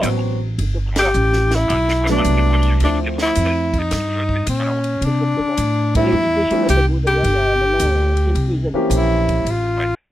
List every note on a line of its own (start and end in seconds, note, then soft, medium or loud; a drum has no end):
0.02 0.57 A1 medium
0.02 0.36 F#3 medium
0.02 0.37 B3 medium
0.02 0.37 C4 medium
0.02 0.37 F#4 medium
0.02 hi-hat pedal medium
0.02 ride medium
0.58 1.12 G1 medium
0.58 ride medium
0.96 1.56 G4 loud
0.96 snare medium
0.96 ride medium
1.14 1.68 A1 medium
1.14 hi-hat pedal medium
1.33 snare soft
1.51 2.09 E4 loud
1.51 snare soft
1.51 ride soft
1.70 2.24 B1 medium
1.70 ride medium
1.88 snare soft
2.06 2.78 F#3 medium
2.06 2.78 A3 medium
2.06 2.79 B3 medium
2.06 snare soft
2.10 2.79 D4 medium
2.24 2.79 C2 medium
2.24 hi-hat pedal soft
2.24 ride medium
2.63 ride soft
2.80 3.35 D2 medium
2.80 3.67 F3 medium
2.80 3.68 A3 medium
2.80 3.68 C4 medium
2.80 ride medium
2.84 3.00 D4 medium
2.84 3.68 E4 medium
3.18 3.80 E4 medium
3.18 snare soft
3.35 3.90 F2 medium
3.35 hi-hat pedal medium
3.35 ride medium
3.74 kick medium
3.74 ride soft
3.78 4.48 D#4 medium
3.91 4.46 G2 medium
3.91 snare soft
3.91 ride medium
4.29 kick soft
4.47 5.01 A#2 medium
4.47 5.07 C#4 medium
4.47 hi-hat pedal medium
4.47 ride medium
4.84 ride soft
5.01 5.37 C3 medium
5.01 5.96 D4 medium
5.01 ride medium
5.39 muted upright bass stroke soft
5.57 6.12 A2 medium
5.57 hi-hat pedal medium
5.57 ride medium
5.95 6.12 G3 medium
5.95 6.13 A3 medium
5.95 6.13 C4 medium
5.95 6.13 D4 medium
5.95 6.66 E4 medium
5.95 6.13 E4 medium
5.95 kick medium
5.95 ride medium
6.12 6.48 E2 medium
6.50 6.68 G3 medium
6.50 6.68 A3 medium
6.50 6.68 C4 medium
6.50 6.68 D4 medium
6.50 6.68 E4 medium
6.50 muted upright bass stroke soft
6.50 ride soft
6.69 7.23 C2 medium
6.69 6.86 G4 medium
6.69 hi-hat pedal medium
6.69 ride medium
7.07 8.69 G4 loud
7.07 ride soft
7.23 7.78 G1 medium
7.23 ride medium
7.80 8.34 D2 medium
7.80 hi-hat pedal medium
7.80 ride medium
8.17 ride soft
8.35 8.70 C2 medium
8.35 ride soft
8.72 9.44 E3 medium
8.72 9.44 A#3 medium
8.72 9.44 C4 medium
8.72 9.44 C#4 medium
8.72 9.44 G4 medium
8.72 muted upright bass stroke soft
8.90 9.44 A#1 medium
8.90 hi-hat pedal medium
8.90 ride medium
8.95 9.52 E4 medium
9.29 kick medium
9.29 ride soft
9.45 9.95 A1 medium
9.45 ride medium
9.51 9.95 F4 medium